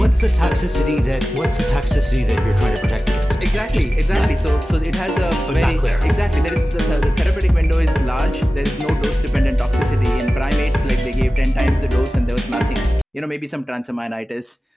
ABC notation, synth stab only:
X:1
M:4/4
L:1/16
Q:"Swing 16ths" 1/4=129
K:B
V:1 name="Synth stab"
z3 [CDA] z2 [CDA] z8 z | z3 [B,F=A]3 [B,FA] z3 [B,FA] z4 z | z3 [=D^E=G] z2 [DEG] z4 [DEA]2 [DEG] z2 | z3 [DFG]3 [DFG] z3 [DFG] z4 z |
z3 [CDA] z2 [CDA] z8 z | z3 [B,F=A]3 [B,FA] z3 [B,FA] z4 z | z3 [=D^E=G] z2 [DEG] z4 [DEA]2 [DEG] z2 |]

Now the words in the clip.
What's the toxicity that what's the toxicity that you're trying to protect against? Exactly, Just exactly. Not, so so it has a very exactly. There is the, th- the therapeutic window is large. There is no dose dependent toxicity in primates. Like they gave ten times the dose and there was nothing. You know, maybe some transaminitis.